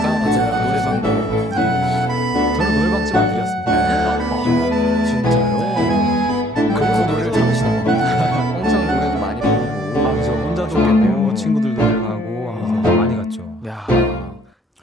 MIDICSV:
0, 0, Header, 1, 6, 480
1, 0, Start_track
1, 0, Key_signature, 2, "major"
1, 0, Tempo, 524934
1, 226, Time_signature, 4, 2, 24, 8
1, 9825, Key_signature, -1, "minor"
1, 13287, End_track
2, 0, Start_track
2, 0, Title_t, "Bandoneon"
2, 0, Program_c, 0, 23
2, 0, Note_on_c, 0, 81, 82
2, 351, Note_on_c, 0, 78, 69
2, 357, Note_off_c, 0, 81, 0
2, 458, Note_off_c, 0, 78, 0
2, 472, Note_on_c, 0, 78, 85
2, 836, Note_on_c, 0, 79, 70
2, 837, Note_off_c, 0, 78, 0
2, 887, Note_off_c, 0, 79, 0
2, 945, Note_on_c, 0, 76, 65
2, 1332, Note_off_c, 0, 76, 0
2, 1383, Note_on_c, 0, 79, 53
2, 1425, Note_on_c, 0, 78, 87
2, 1436, Note_off_c, 0, 79, 0
2, 1872, Note_off_c, 0, 78, 0
2, 1913, Note_on_c, 0, 83, 83
2, 2357, Note_off_c, 0, 83, 0
2, 2378, Note_on_c, 0, 81, 77
2, 2872, Note_on_c, 0, 78, 69
2, 2879, Note_off_c, 0, 81, 0
2, 3335, Note_off_c, 0, 78, 0
2, 3349, Note_on_c, 0, 78, 82
2, 3796, Note_off_c, 0, 78, 0
2, 3836, Note_on_c, 0, 83, 84
2, 4280, Note_off_c, 0, 83, 0
2, 4312, Note_on_c, 0, 81, 74
2, 4758, Note_off_c, 0, 81, 0
2, 4801, Note_on_c, 0, 80, 76
2, 5268, Note_on_c, 0, 83, 88
2, 5289, Note_off_c, 0, 80, 0
2, 5380, Note_off_c, 0, 83, 0
2, 5384, Note_on_c, 0, 80, 87
2, 5751, Note_on_c, 0, 83, 82
2, 5757, Note_off_c, 0, 80, 0
2, 5859, Note_off_c, 0, 83, 0
2, 5993, Note_on_c, 0, 81, 87
2, 6046, Note_off_c, 0, 81, 0
2, 6121, Note_on_c, 0, 79, 64
2, 6172, Note_off_c, 0, 79, 0
2, 6224, Note_on_c, 0, 78, 79
2, 6448, Note_off_c, 0, 78, 0
2, 6476, Note_on_c, 0, 76, 76
2, 6581, Note_off_c, 0, 76, 0
2, 6709, Note_on_c, 0, 81, 66
2, 7150, Note_off_c, 0, 81, 0
2, 7203, Note_on_c, 0, 78, 82
2, 7257, Note_off_c, 0, 78, 0
2, 7258, Note_on_c, 0, 79, 68
2, 7311, Note_on_c, 0, 78, 77
2, 7314, Note_off_c, 0, 79, 0
2, 7604, Note_on_c, 0, 85, 52
2, 7661, Note_off_c, 0, 85, 0
2, 7670, Note_off_c, 0, 78, 0
2, 7670, Note_on_c, 0, 83, 69
2, 7775, Note_off_c, 0, 83, 0
2, 7894, Note_on_c, 0, 81, 76
2, 8122, Note_on_c, 0, 78, 70
2, 8142, Note_off_c, 0, 81, 0
2, 8351, Note_off_c, 0, 78, 0
2, 8367, Note_on_c, 0, 76, 67
2, 8477, Note_off_c, 0, 76, 0
2, 8601, Note_on_c, 0, 74, 60
2, 9539, Note_off_c, 0, 74, 0
2, 13287, End_track
3, 0, Start_track
3, 0, Title_t, "String section"
3, 0, Program_c, 1, 48
3, 0, Note_on_c, 1, 62, 73
3, 0, Note_on_c, 1, 64, 72
3, 0, Note_on_c, 1, 67, 82
3, 185, Note_off_c, 1, 62, 0
3, 186, Note_off_c, 1, 64, 0
3, 188, Note_off_c, 1, 67, 0
3, 225, Note_on_c, 1, 62, 76
3, 227, Note_on_c, 1, 66, 60
3, 231, Note_on_c, 1, 69, 71
3, 907, Note_off_c, 1, 62, 0
3, 908, Note_off_c, 1, 66, 0
3, 910, Note_off_c, 1, 69, 0
3, 939, Note_on_c, 1, 62, 65
3, 940, Note_on_c, 1, 66, 56
3, 941, Note_on_c, 1, 69, 74
3, 1143, Note_off_c, 1, 62, 0
3, 1143, Note_off_c, 1, 66, 0
3, 1144, Note_off_c, 1, 69, 0
3, 1179, Note_on_c, 1, 61, 67
3, 1182, Note_on_c, 1, 64, 57
3, 1183, Note_on_c, 1, 69, 65
3, 1384, Note_off_c, 1, 61, 0
3, 1385, Note_off_c, 1, 64, 0
3, 1386, Note_off_c, 1, 69, 0
3, 1425, Note_on_c, 1, 61, 69
3, 1426, Note_on_c, 1, 64, 68
3, 1431, Note_on_c, 1, 69, 73
3, 2111, Note_off_c, 1, 61, 0
3, 2111, Note_off_c, 1, 64, 0
3, 2114, Note_off_c, 1, 69, 0
3, 2145, Note_on_c, 1, 62, 64
3, 2147, Note_on_c, 1, 69, 78
3, 2148, Note_on_c, 1, 66, 58
3, 2832, Note_off_c, 1, 62, 0
3, 2834, Note_off_c, 1, 66, 0
3, 2834, Note_off_c, 1, 69, 0
3, 2873, Note_on_c, 1, 62, 65
3, 2874, Note_on_c, 1, 66, 59
3, 2876, Note_on_c, 1, 69, 69
3, 3073, Note_off_c, 1, 62, 0
3, 3074, Note_off_c, 1, 66, 0
3, 3075, Note_off_c, 1, 69, 0
3, 3339, Note_on_c, 1, 62, 80
3, 3341, Note_on_c, 1, 66, 60
3, 3346, Note_on_c, 1, 69, 78
3, 4029, Note_off_c, 1, 62, 0
3, 4030, Note_off_c, 1, 66, 0
3, 4032, Note_off_c, 1, 69, 0
3, 4063, Note_on_c, 1, 59, 74
3, 4065, Note_on_c, 1, 64, 70
3, 4066, Note_on_c, 1, 71, 77
3, 4751, Note_off_c, 1, 59, 0
3, 4752, Note_off_c, 1, 64, 0
3, 4753, Note_off_c, 1, 71, 0
3, 4786, Note_on_c, 1, 59, 70
3, 4789, Note_on_c, 1, 64, 57
3, 4791, Note_on_c, 1, 68, 72
3, 4990, Note_off_c, 1, 59, 0
3, 4991, Note_off_c, 1, 64, 0
3, 4992, Note_off_c, 1, 68, 0
3, 5267, Note_on_c, 1, 59, 69
3, 5272, Note_on_c, 1, 64, 65
3, 5273, Note_on_c, 1, 68, 83
3, 5951, Note_off_c, 1, 59, 0
3, 5953, Note_off_c, 1, 64, 0
3, 5954, Note_off_c, 1, 68, 0
3, 5981, Note_on_c, 1, 62, 69
3, 5981, Note_on_c, 1, 69, 82
3, 5983, Note_on_c, 1, 64, 72
3, 6665, Note_off_c, 1, 62, 0
3, 6665, Note_off_c, 1, 69, 0
3, 6666, Note_off_c, 1, 64, 0
3, 6706, Note_on_c, 1, 62, 67
3, 6707, Note_on_c, 1, 64, 66
3, 6709, Note_on_c, 1, 69, 74
3, 6905, Note_off_c, 1, 62, 0
3, 6906, Note_off_c, 1, 64, 0
3, 6907, Note_off_c, 1, 69, 0
3, 6940, Note_on_c, 1, 61, 66
3, 6941, Note_on_c, 1, 64, 63
3, 6944, Note_on_c, 1, 69, 68
3, 7141, Note_off_c, 1, 61, 0
3, 7142, Note_off_c, 1, 64, 0
3, 7143, Note_off_c, 1, 69, 0
3, 7176, Note_on_c, 1, 61, 76
3, 7179, Note_on_c, 1, 64, 73
3, 7181, Note_on_c, 1, 69, 83
3, 7859, Note_off_c, 1, 61, 0
3, 7861, Note_off_c, 1, 64, 0
3, 7862, Note_off_c, 1, 69, 0
3, 7891, Note_on_c, 1, 61, 71
3, 7893, Note_on_c, 1, 62, 63
3, 7895, Note_on_c, 1, 66, 74
3, 8576, Note_off_c, 1, 61, 0
3, 8577, Note_off_c, 1, 62, 0
3, 8578, Note_off_c, 1, 66, 0
3, 8609, Note_on_c, 1, 61, 60
3, 8611, Note_on_c, 1, 62, 65
3, 8612, Note_on_c, 1, 66, 68
3, 8815, Note_off_c, 1, 61, 0
3, 8815, Note_off_c, 1, 62, 0
3, 8816, Note_off_c, 1, 66, 0
3, 9089, Note_on_c, 1, 66, 74
3, 9090, Note_on_c, 1, 57, 77
3, 9090, Note_on_c, 1, 62, 70
3, 9784, Note_off_c, 1, 66, 0
3, 9785, Note_off_c, 1, 57, 0
3, 9785, Note_off_c, 1, 62, 0
3, 9824, Note_on_c, 1, 62, 64
3, 9825, Note_on_c, 1, 57, 71
3, 9828, Note_on_c, 1, 65, 84
3, 10027, Note_off_c, 1, 62, 0
3, 10028, Note_off_c, 1, 57, 0
3, 10029, Note_off_c, 1, 65, 0
3, 10780, Note_on_c, 1, 57, 65
3, 10783, Note_on_c, 1, 62, 67
3, 10783, Note_on_c, 1, 65, 82
3, 10984, Note_off_c, 1, 57, 0
3, 10985, Note_off_c, 1, 62, 0
3, 10985, Note_off_c, 1, 65, 0
3, 11742, Note_on_c, 1, 57, 67
3, 11746, Note_on_c, 1, 63, 64
3, 11746, Note_on_c, 1, 65, 77
3, 11945, Note_off_c, 1, 57, 0
3, 11947, Note_off_c, 1, 63, 0
3, 11947, Note_off_c, 1, 65, 0
3, 12703, Note_on_c, 1, 63, 63
3, 12706, Note_on_c, 1, 57, 80
3, 12707, Note_on_c, 1, 65, 89
3, 12905, Note_off_c, 1, 63, 0
3, 12906, Note_off_c, 1, 57, 0
3, 12907, Note_off_c, 1, 65, 0
3, 13287, End_track
4, 0, Start_track
4, 0, Title_t, "Nylon-string guitar"
4, 0, Program_c, 2, 24
4, 223, Note_on_c, 2, 50, 65
4, 229, Note_on_c, 2, 57, 65
4, 232, Note_on_c, 2, 62, 66
4, 237, Note_on_c, 2, 66, 77
4, 306, Note_off_c, 2, 50, 0
4, 309, Note_off_c, 2, 57, 0
4, 311, Note_off_c, 2, 62, 0
4, 313, Note_off_c, 2, 66, 0
4, 940, Note_on_c, 2, 52, 68
4, 946, Note_on_c, 2, 57, 67
4, 950, Note_on_c, 2, 61, 77
4, 953, Note_on_c, 2, 64, 83
4, 1024, Note_off_c, 2, 52, 0
4, 1027, Note_off_c, 2, 57, 0
4, 1029, Note_off_c, 2, 61, 0
4, 1030, Note_off_c, 2, 64, 0
4, 1426, Note_on_c, 2, 57, 68
4, 1427, Note_on_c, 2, 52, 72
4, 1436, Note_on_c, 2, 61, 83
4, 1440, Note_on_c, 2, 64, 80
4, 1508, Note_off_c, 2, 52, 0
4, 1508, Note_off_c, 2, 57, 0
4, 1513, Note_off_c, 2, 61, 0
4, 1515, Note_off_c, 2, 64, 0
4, 2138, Note_on_c, 2, 50, 63
4, 2145, Note_on_c, 2, 57, 69
4, 2148, Note_on_c, 2, 62, 62
4, 2152, Note_on_c, 2, 66, 74
4, 2224, Note_off_c, 2, 50, 0
4, 2228, Note_off_c, 2, 57, 0
4, 2230, Note_off_c, 2, 62, 0
4, 2232, Note_off_c, 2, 66, 0
4, 2860, Note_on_c, 2, 50, 69
4, 2867, Note_on_c, 2, 57, 76
4, 2869, Note_on_c, 2, 66, 75
4, 2872, Note_on_c, 2, 62, 74
4, 2947, Note_off_c, 2, 50, 0
4, 2950, Note_off_c, 2, 57, 0
4, 2952, Note_off_c, 2, 66, 0
4, 2953, Note_off_c, 2, 62, 0
4, 3345, Note_on_c, 2, 50, 71
4, 3346, Note_on_c, 2, 57, 73
4, 3353, Note_on_c, 2, 62, 82
4, 3355, Note_on_c, 2, 66, 83
4, 3430, Note_off_c, 2, 50, 0
4, 3430, Note_off_c, 2, 57, 0
4, 3434, Note_off_c, 2, 62, 0
4, 3435, Note_off_c, 2, 66, 0
4, 4065, Note_on_c, 2, 47, 68
4, 4069, Note_on_c, 2, 52, 67
4, 4073, Note_on_c, 2, 56, 73
4, 4073, Note_on_c, 2, 59, 82
4, 4079, Note_on_c, 2, 64, 66
4, 4150, Note_off_c, 2, 47, 0
4, 4152, Note_off_c, 2, 52, 0
4, 4154, Note_off_c, 2, 56, 0
4, 4154, Note_off_c, 2, 59, 0
4, 4157, Note_off_c, 2, 64, 0
4, 4787, Note_on_c, 2, 47, 80
4, 4789, Note_on_c, 2, 52, 79
4, 4790, Note_on_c, 2, 56, 71
4, 4797, Note_on_c, 2, 59, 76
4, 4797, Note_on_c, 2, 64, 83
4, 4871, Note_off_c, 2, 47, 0
4, 4872, Note_off_c, 2, 52, 0
4, 4872, Note_off_c, 2, 56, 0
4, 4876, Note_off_c, 2, 59, 0
4, 4876, Note_off_c, 2, 64, 0
4, 5274, Note_on_c, 2, 47, 74
4, 5277, Note_on_c, 2, 52, 74
4, 5280, Note_on_c, 2, 59, 85
4, 5281, Note_on_c, 2, 56, 81
4, 5281, Note_on_c, 2, 64, 83
4, 5354, Note_off_c, 2, 47, 0
4, 5355, Note_off_c, 2, 52, 0
4, 5357, Note_off_c, 2, 56, 0
4, 5357, Note_off_c, 2, 59, 0
4, 5358, Note_off_c, 2, 64, 0
4, 5997, Note_on_c, 2, 57, 78
4, 5998, Note_on_c, 2, 50, 77
4, 6001, Note_on_c, 2, 62, 74
4, 6006, Note_on_c, 2, 64, 77
4, 6074, Note_off_c, 2, 57, 0
4, 6075, Note_off_c, 2, 50, 0
4, 6077, Note_off_c, 2, 62, 0
4, 6079, Note_off_c, 2, 64, 0
4, 6699, Note_on_c, 2, 57, 73
4, 6700, Note_on_c, 2, 52, 77
4, 6700, Note_on_c, 2, 61, 82
4, 6703, Note_on_c, 2, 64, 85
4, 6784, Note_off_c, 2, 52, 0
4, 6784, Note_off_c, 2, 57, 0
4, 6784, Note_off_c, 2, 61, 0
4, 6785, Note_off_c, 2, 64, 0
4, 7172, Note_on_c, 2, 52, 69
4, 7180, Note_on_c, 2, 61, 69
4, 7181, Note_on_c, 2, 57, 78
4, 7185, Note_on_c, 2, 64, 78
4, 7258, Note_off_c, 2, 52, 0
4, 7262, Note_off_c, 2, 61, 0
4, 7263, Note_off_c, 2, 57, 0
4, 7265, Note_off_c, 2, 64, 0
4, 7900, Note_on_c, 2, 50, 60
4, 7905, Note_on_c, 2, 57, 77
4, 7911, Note_on_c, 2, 61, 76
4, 7911, Note_on_c, 2, 66, 77
4, 7981, Note_off_c, 2, 50, 0
4, 7983, Note_off_c, 2, 57, 0
4, 7986, Note_off_c, 2, 61, 0
4, 7986, Note_off_c, 2, 66, 0
4, 8621, Note_on_c, 2, 50, 69
4, 8623, Note_on_c, 2, 57, 83
4, 8629, Note_on_c, 2, 61, 78
4, 8629, Note_on_c, 2, 66, 69
4, 8700, Note_off_c, 2, 50, 0
4, 8702, Note_off_c, 2, 57, 0
4, 8704, Note_off_c, 2, 61, 0
4, 8705, Note_off_c, 2, 66, 0
4, 9092, Note_on_c, 2, 50, 73
4, 9096, Note_on_c, 2, 57, 73
4, 9098, Note_on_c, 2, 61, 82
4, 9100, Note_on_c, 2, 66, 81
4, 9178, Note_off_c, 2, 50, 0
4, 9180, Note_off_c, 2, 57, 0
4, 9181, Note_off_c, 2, 61, 0
4, 9182, Note_off_c, 2, 66, 0
4, 9829, Note_on_c, 2, 50, 75
4, 9832, Note_on_c, 2, 62, 78
4, 9834, Note_on_c, 2, 57, 75
4, 9838, Note_on_c, 2, 65, 70
4, 9910, Note_off_c, 2, 50, 0
4, 9911, Note_off_c, 2, 62, 0
4, 9912, Note_off_c, 2, 57, 0
4, 9914, Note_off_c, 2, 65, 0
4, 10784, Note_on_c, 2, 50, 77
4, 10790, Note_on_c, 2, 65, 79
4, 10791, Note_on_c, 2, 57, 82
4, 10796, Note_on_c, 2, 62, 75
4, 10867, Note_off_c, 2, 50, 0
4, 10870, Note_off_c, 2, 57, 0
4, 10870, Note_off_c, 2, 65, 0
4, 10872, Note_off_c, 2, 62, 0
4, 11742, Note_on_c, 2, 48, 76
4, 11746, Note_on_c, 2, 51, 74
4, 11750, Note_on_c, 2, 57, 79
4, 11750, Note_on_c, 2, 65, 80
4, 11751, Note_on_c, 2, 60, 84
4, 11826, Note_off_c, 2, 48, 0
4, 11828, Note_off_c, 2, 51, 0
4, 11830, Note_off_c, 2, 57, 0
4, 11830, Note_off_c, 2, 60, 0
4, 11830, Note_off_c, 2, 65, 0
4, 12695, Note_on_c, 2, 48, 83
4, 12695, Note_on_c, 2, 51, 79
4, 12701, Note_on_c, 2, 57, 81
4, 12704, Note_on_c, 2, 60, 86
4, 12705, Note_on_c, 2, 65, 89
4, 12781, Note_off_c, 2, 48, 0
4, 12781, Note_off_c, 2, 51, 0
4, 12785, Note_off_c, 2, 57, 0
4, 12786, Note_off_c, 2, 60, 0
4, 12787, Note_off_c, 2, 65, 0
4, 13287, End_track
5, 0, Start_track
5, 0, Title_t, "Cello"
5, 0, Program_c, 3, 42
5, 0, Note_on_c, 3, 57, 72
5, 307, Note_off_c, 3, 57, 0
5, 335, Note_on_c, 3, 54, 58
5, 451, Note_off_c, 3, 54, 0
5, 460, Note_on_c, 3, 54, 70
5, 796, Note_off_c, 3, 54, 0
5, 819, Note_on_c, 3, 55, 61
5, 874, Note_off_c, 3, 55, 0
5, 941, Note_on_c, 3, 52, 63
5, 1330, Note_off_c, 3, 52, 0
5, 1358, Note_on_c, 3, 55, 42
5, 1418, Note_off_c, 3, 55, 0
5, 1422, Note_on_c, 3, 54, 62
5, 1871, Note_off_c, 3, 54, 0
5, 1902, Note_on_c, 3, 59, 62
5, 2351, Note_off_c, 3, 59, 0
5, 2379, Note_on_c, 3, 57, 67
5, 2831, Note_off_c, 3, 57, 0
5, 2858, Note_on_c, 3, 54, 58
5, 3311, Note_off_c, 3, 54, 0
5, 3333, Note_on_c, 3, 54, 59
5, 3788, Note_off_c, 3, 54, 0
5, 3804, Note_on_c, 3, 59, 69
5, 4263, Note_off_c, 3, 59, 0
5, 4299, Note_on_c, 3, 57, 66
5, 4751, Note_off_c, 3, 57, 0
5, 4794, Note_on_c, 3, 56, 68
5, 5238, Note_off_c, 3, 56, 0
5, 5265, Note_on_c, 3, 59, 68
5, 5379, Note_off_c, 3, 59, 0
5, 5388, Note_on_c, 3, 56, 67
5, 5723, Note_off_c, 3, 56, 0
5, 5751, Note_on_c, 3, 59, 64
5, 5858, Note_off_c, 3, 59, 0
5, 5991, Note_on_c, 3, 57, 67
5, 6045, Note_off_c, 3, 57, 0
5, 6103, Note_on_c, 3, 55, 57
5, 6158, Note_off_c, 3, 55, 0
5, 6223, Note_on_c, 3, 54, 62
5, 6447, Note_off_c, 3, 54, 0
5, 6469, Note_on_c, 3, 52, 61
5, 6576, Note_off_c, 3, 52, 0
5, 6708, Note_on_c, 3, 57, 73
5, 7149, Note_off_c, 3, 57, 0
5, 7176, Note_on_c, 3, 54, 58
5, 7233, Note_off_c, 3, 54, 0
5, 7238, Note_on_c, 3, 55, 52
5, 7296, Note_off_c, 3, 55, 0
5, 7301, Note_on_c, 3, 54, 74
5, 7585, Note_off_c, 3, 54, 0
5, 7590, Note_on_c, 3, 61, 42
5, 7647, Note_off_c, 3, 61, 0
5, 7652, Note_on_c, 3, 59, 62
5, 7761, Note_off_c, 3, 59, 0
5, 7882, Note_on_c, 3, 57, 64
5, 8112, Note_off_c, 3, 57, 0
5, 8121, Note_on_c, 3, 54, 64
5, 8351, Note_off_c, 3, 54, 0
5, 8367, Note_on_c, 3, 52, 58
5, 8477, Note_off_c, 3, 52, 0
5, 8607, Note_on_c, 3, 50, 54
5, 9542, Note_off_c, 3, 50, 0
5, 9834, Note_on_c, 3, 57, 98
5, 10079, Note_on_c, 3, 55, 83
5, 10093, Note_off_c, 3, 57, 0
5, 10339, Note_on_c, 3, 57, 86
5, 10353, Note_off_c, 3, 55, 0
5, 10563, Note_off_c, 3, 57, 0
5, 10567, Note_on_c, 3, 57, 84
5, 11057, Note_on_c, 3, 53, 76
5, 11070, Note_off_c, 3, 57, 0
5, 11528, Note_on_c, 3, 57, 82
5, 11542, Note_off_c, 3, 53, 0
5, 11748, Note_off_c, 3, 57, 0
5, 11754, Note_on_c, 3, 57, 80
5, 12196, Note_off_c, 3, 57, 0
5, 13287, End_track
6, 0, Start_track
6, 0, Title_t, "Double bass"
6, 0, Program_c, 4, 43
6, 0, Note_on_c, 4, 40, 89
6, 185, Note_off_c, 4, 40, 0
6, 225, Note_on_c, 4, 33, 86
6, 907, Note_off_c, 4, 33, 0
6, 941, Note_on_c, 4, 33, 84
6, 1144, Note_off_c, 4, 33, 0
6, 1176, Note_on_c, 4, 33, 77
6, 1382, Note_off_c, 4, 33, 0
6, 1425, Note_on_c, 4, 28, 80
6, 2111, Note_off_c, 4, 28, 0
6, 2142, Note_on_c, 4, 38, 86
6, 2831, Note_off_c, 4, 38, 0
6, 2869, Note_on_c, 4, 33, 81
6, 3072, Note_off_c, 4, 33, 0
6, 3351, Note_on_c, 4, 38, 83
6, 4035, Note_off_c, 4, 38, 0
6, 4069, Note_on_c, 4, 40, 88
6, 4754, Note_off_c, 4, 40, 0
6, 4786, Note_on_c, 4, 35, 77
6, 4990, Note_off_c, 4, 35, 0
6, 5265, Note_on_c, 4, 40, 82
6, 5749, Note_off_c, 4, 40, 0
6, 5755, Note_on_c, 4, 31, 56
6, 5984, Note_off_c, 4, 31, 0
6, 5989, Note_on_c, 4, 33, 91
6, 6670, Note_off_c, 4, 33, 0
6, 6707, Note_on_c, 4, 28, 93
6, 6906, Note_off_c, 4, 28, 0
6, 6948, Note_on_c, 4, 33, 91
6, 7145, Note_off_c, 4, 33, 0
6, 7184, Note_on_c, 4, 28, 82
6, 7863, Note_off_c, 4, 28, 0
6, 7896, Note_on_c, 4, 38, 78
6, 8579, Note_off_c, 4, 38, 0
6, 8609, Note_on_c, 4, 33, 86
6, 8814, Note_off_c, 4, 33, 0
6, 9095, Note_on_c, 4, 38, 81
6, 9787, Note_off_c, 4, 38, 0
6, 9819, Note_on_c, 4, 38, 87
6, 10025, Note_off_c, 4, 38, 0
6, 10776, Note_on_c, 4, 33, 93
6, 10982, Note_off_c, 4, 33, 0
6, 11741, Note_on_c, 4, 41, 91
6, 11945, Note_off_c, 4, 41, 0
6, 12701, Note_on_c, 4, 36, 96
6, 12904, Note_off_c, 4, 36, 0
6, 13287, End_track
0, 0, End_of_file